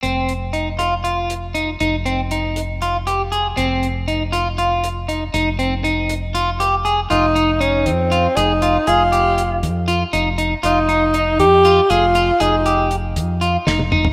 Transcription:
<<
  \new Staff \with { instrumentName = "Clean electric guitar" } { \time 7/8 \key f \minor \tempo 4 = 119 c'4 ees'8 f'8 f'4 ees'8 | ees'8 c'8 ees'4 f'8 g'8 aes'8 | c'4 ees'8 f'8 f'4 ees'8 | ees'8 c'8 ees'4 f'8 g'8 aes'8 |
f'8 ees'8 ees'4 f'8 aes'8 f'8 | aes'8 g'4 r8 f'8 ees'8 ees'8 | f'8 ees'8 ees'4 f'8 aes'8 f'8 | aes'8 g'4 r8 f'8 ees'8 ees'8 | }
  \new Staff \with { instrumentName = "Tenor saxophone" } { \time 7/8 \key f \minor r2. r8 | r2. r8 | r2. r8 | r2. r8 |
ees'4 des'8 c'4 ees'4 | f'4. r2 | ees'4. g'4 f'4 | ees'4 r2 r8 | }
  \new Staff \with { instrumentName = "Fingered electric bass" } { \clef bass \time 7/8 \key f \minor f,,2.~ f,,8 | f,,2.~ f,,8 | f,,2.~ f,,8 | f,,2.~ f,,8 |
f,,4. f,4 f,,4 | f,,4. f,4 f,,4 | f,,4. f,4 f,,4 | f,,4. f,4 f,,4 | }
  \new DrumStaff \with { instrumentName = "Drums" } \drummode { \time 7/8 hh8 hh8 hh8 hh8 hh8 hh8 hh8 | hh8 hh8 hh8 hh8 hh8 hh8 hh8 | hh8 hh8 hh8 hh8 hh8 hh8 hh8 | hh8 hh8 hh8 hh8 hh8 hh8 hh8 |
hh8 hh8 hh8 hh8 hh8 hh8 hh8 | hh8 hh8 hh8 hh8 hh8 hh8 hh8 | hh8 hh8 hh8 hh8 hh8 hh8 hh8 | hh8 hh8 hh8 hh8 hh8 sn16 tommh16 toml16 tomfh16 | }
>>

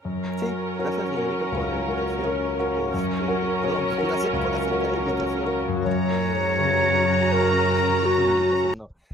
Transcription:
<<
  \new Staff \with { instrumentName = "Violin section" } { \time 4/4 \key fis \dorian \tempo 4 = 82 r1 | r1 | ais''1 | }
  \new Staff \with { instrumentName = "Clarinet" } { \time 4/4 \key fis \dorian r1 | r1 | cis''2 ais'4 fis'4 | }
  \new Staff \with { instrumentName = "Grand piano" } { \time 4/4 \key fis \dorian fis,8 <fis' ais'>8 <cis' fis' ais'>8 <fis' ais'>8 cis,8 <fis' ais'>8 <cis' fis' ais'>8 <fis' ais'>8 | fis,8 <fis' ais'>8 <cis' fis' ais'>8 <fis' ais'>8 cis,8 <fis' ais'>8 <cis' fis' ais'>8 <fis' ais'>8 | fis,4 cis2. | }
  \new Staff \with { instrumentName = "Harp" } { \time 4/4 \key fis \dorian r1 | r1 | <fis, cis' fis' ais'>1 | }
  \new Staff \with { instrumentName = "Viola section" } { \time 4/4 \key fis \dorian <cis' ais'>1 | <cis' ais'>2.~ <cis' ais'>8 r8 | <cis' fis'>1 | }
  \new Staff \with { instrumentName = "Cello section" } { \clef bass \time 4/4 \key fis \dorian r1 | r1 | fis,1 | }
>>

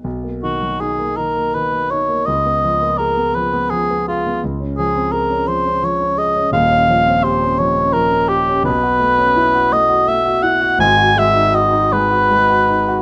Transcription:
<<
  \new Staff \with { instrumentName = "Cor anglais" } { \time 6/8 \key b \major \tempo 4. = 56 r8 fis'8 gis'8 ais'8 b'8 cis''8 | dis''4 ais'8 b'8 gis'8 eis'8 | r8 gis'8 ais'8 bis'8 cis''8 dis''8 | eis''4 bis'8 cis''8 ais'8 g'8 |
\key gis \phrygian b'4. dis''8 e''8 fis''8 | gis''8 e''8 dis''8 b'4. | }
  \new Staff \with { instrumentName = "Grand piano" } { \time 6/8 \key b \major b,,16 ais16 dis16 fis16 dis'16 ais16 dis16 ais16 dis16 ais16 dis'16 ais16 | cis,16 b16 eis16 ais16 gis'16 b16 eis16 b16 eis16 b16 gis'16 b16 | cis,16 cis'16 eis16 bis16 gis'16 cis'16 eis16 cis'16 eis16 cis'16 gis'16 cis'16 | <dis,, dis,>16 cis'16 eis16 bis16 g'16 cis'16 eis16 cis'16 eis16 cis'16 g'16 cis'16 |
\key gis \phrygian <b,, b,>16 fis'16 a16 cis'16 e'16 fis'16 a16 fis'16 a16 fis'16 e'16 fis'16 | <gis,, gis,>16 fis'16 gis16 dis'16 fis'16 dis'16 gis16 fis'16 gis16 fis'16 dis'16 fis'16 | }
>>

